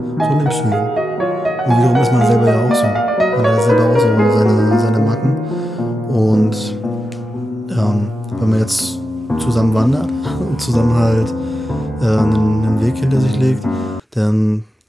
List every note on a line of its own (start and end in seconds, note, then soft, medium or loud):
0.00 0.17 B2 medium
0.17 0.91 D#3 medium
0.17 0.44 D#5 medium
0.17 0.41 G#5 medium
0.46 0.70 A#4 medium
0.46 0.67 F#5 medium
0.72 0.95 G#4 medium
0.72 0.96 F5 medium
0.96 1.20 F#4 medium
0.96 1.21 D#5 medium
1.18 1.54 F#3 medium
1.18 1.43 F4 medium
1.18 1.41 C#5 medium
1.45 1.57 D#5 medium
1.59 1.70 F#5 medium
1.69 2.04 F3 medium
1.69 1.82 G#5 medium
1.83 1.95 F5 medium
1.95 2.18 A#4 medium
1.95 2.15 F#5 medium
2.19 2.54 G#3 medium
2.19 2.43 G#4 medium
2.19 2.40 F5 medium
2.47 2.68 F#4 medium
2.47 2.66 D#5 medium
2.68 3.03 A#3 medium
2.68 2.81 D5 loud
2.83 2.94 D#5 medium
2.95 3.06 F5 loud
3.08 3.18 D5 medium
3.18 3.89 F#3 medium
3.18 3.30 D#5 loud
3.33 3.43 B4 medium
3.44 3.55 C#5 loud
3.58 3.68 A#4 medium
3.69 3.91 D#4 medium
3.69 3.89 B4 loud
3.95 4.17 C#4 medium
3.95 4.18 A#4 medium
4.17 4.54 G#3 medium
4.17 4.40 G#4 medium
4.21 4.43 B3 medium
4.45 4.57 F#4 medium
4.58 4.70 D#4 medium
4.71 6.04 A#3 medium
4.71 5.87 F4 medium
4.97 5.22 C#3 medium
5.24 5.49 D#3 medium
5.51 5.77 F3 medium
5.78 6.17 A#2 medium
6.33 6.73 G#2 medium
6.33 7.78 B3 soft
6.83 7.23 A#2 soft
7.34 7.72 B2 soft
7.82 8.21 A#2 medium
7.82 9.26 A#3 soft
8.31 8.71 F#2 soft
8.80 9.20 F2 soft
9.30 9.68 D#2 medium
9.30 10.69 A#3 soft
9.78 10.15 F2 medium
10.25 10.63 D2 medium
10.73 11.11 D#2 medium
10.73 12.15 B3 soft
11.20 11.59 F2 medium
11.69 12.09 D2 medium
12.18 12.57 D#2 medium
12.18 13.60 A#3 soft
12.67 13.06 F2 medium
13.15 13.54 G#2 medium
13.64 14.00 F#2 medium
13.64 14.00 A#3 soft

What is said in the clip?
So nimmst du ihn. Und wiederum ist man selber ja auch so. Man hat ja selber auch so seine, seine Macken. Und ähm, wenn man jetzt zusammen wandert und zusammen halt äh, einen, einen Weg hinter sich legt, dann